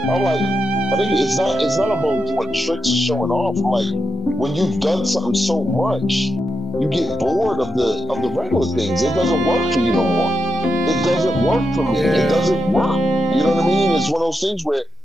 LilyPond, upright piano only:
<<
  \new Staff \with { instrumentName = "Upright piano" } { \time 4/4 \key f \minor \tempo 4 = 85 r1 | r1 | r4. c''16 e''16 e''16 g''16 g''16 f''16 e''8 g''8 | r1 |
r1 | }
  \new Staff \with { instrumentName = "Upright piano" } { \clef bass \time 4/4 \key f \minor c8 g8 e'8 g'8 c''8 e'8 g'8 e'8 | b,8 f8 g8 b8 d'8 g8 b8 g8 | c8 g8 e'8 g'8 c''8 e'8 g'8 e'8 | f,4 <f aes c'>4 <f aes c'>4 <f aes c'>4 |
c,4 <e g c'>4 <e g c'>4 <e g c'>4 | }
>>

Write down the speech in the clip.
I'm like, I think it's not it's not about doing tricks or showing off. I'm like, when you've done something so much, you get bored of the of the regular things. It doesn't work for you no more. It mm-hmm. doesn't work for me. Yeah. It doesn't work. You know what I mean? It's one of those things where